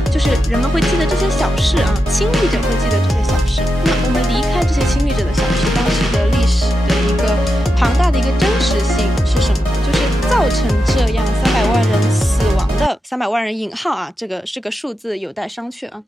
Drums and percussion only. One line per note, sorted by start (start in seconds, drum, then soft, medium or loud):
0.06 kick loud
0.06 closed hi-hat medium
0.25 kick loud
0.25 closed hi-hat medium
0.35 closed hi-hat medium
0.44 closed hi-hat medium
0.63 closed hi-hat medium
0.82 snare loud
0.82 closed hi-hat medium
1.01 closed hi-hat medium
1.11 closed hi-hat medium
1.20 closed hi-hat medium
1.39 open hi-hat medium
1.58 kick loud
1.58 closed hi-hat medium
1.77 kick loud
1.77 snare medium
1.77 closed hi-hat medium
1.87 closed hi-hat medium
1.96 closed hi-hat medium
2.15 closed hi-hat medium
2.34 snare loud
2.34 closed hi-hat medium
2.53 snare medium
2.53 closed hi-hat medium
2.63 closed hi-hat medium
2.72 closed hi-hat medium
2.91 open hi-hat medium
3.10 kick loud
3.10 closed hi-hat medium
3.29 kick loud
3.29 closed hi-hat medium
3.39 closed hi-hat medium
3.48 closed hi-hat medium
3.67 closed hi-hat medium
3.86 snare loud
3.86 closed hi-hat medium
4.05 closed hi-hat medium
4.15 closed hi-hat medium
4.24 closed hi-hat medium
4.43 open hi-hat medium
4.62 kick loud
4.62 closed hi-hat medium
4.81 kick loud
4.81 snare medium
4.81 closed hi-hat medium
4.91 closed hi-hat medium
5.00 closed hi-hat medium
5.19 kick medium
5.19 closed hi-hat medium
5.38 snare medium
5.38 closed hi-hat medium
5.50 snare medium
5.57 closed hi-hat medium
5.63 snare medium
5.63 closed hi-hat medium
5.76 snare medium
5.76 closed hi-hat medium
5.88 snare loud
5.95 open hi-hat medium
6.01 snare loud
6.14 kick loud
6.14 closed hi-hat medium
6.33 kick loud
6.33 closed hi-hat medium
6.43 closed hi-hat medium
6.52 closed hi-hat medium
6.71 closed hi-hat medium
6.90 snare loud
6.90 closed hi-hat medium
7.09 closed hi-hat medium
7.19 closed hi-hat medium
7.28 closed hi-hat medium
7.47 open hi-hat loud
7.66 kick loud
7.66 closed hi-hat medium
7.85 kick loud
7.85 snare medium
7.85 closed hi-hat medium
7.95 closed hi-hat medium
8.04 closed hi-hat medium
8.23 closed hi-hat medium
8.42 snare loud
8.42 closed hi-hat medium
8.61 snare medium
8.61 closed hi-hat medium
8.71 closed hi-hat medium
8.80 closed hi-hat medium
8.99 open hi-hat medium
9.18 kick loud
9.18 closed hi-hat medium
9.36 kick loud
9.36 closed hi-hat medium
9.46 closed hi-hat medium
9.55 closed hi-hat medium
9.74 closed hi-hat medium
9.94 snare loud
9.94 closed hi-hat medium
10.12 closed hi-hat medium
10.23 closed hi-hat medium
10.31 closed hi-hat medium
10.50 open hi-hat medium
10.69 kick loud
10.69 closed hi-hat medium
10.88 kick loud
10.88 snare medium
10.88 closed hi-hat medium
10.98 closed hi-hat medium
11.07 closed hi-hat medium
11.26 closed hi-hat medium
11.45 snare loud
11.45 closed hi-hat medium
11.64 snare medium
11.64 closed hi-hat medium
11.74 closed hi-hat medium
11.83 closed hi-hat medium
12.02 open hi-hat medium
12.21 kick loud
12.21 closed hi-hat medium
12.40 kick loud
12.40 closed hi-hat medium
12.50 closed hi-hat medium
12.59 closed hi-hat medium
12.78 closed hi-hat medium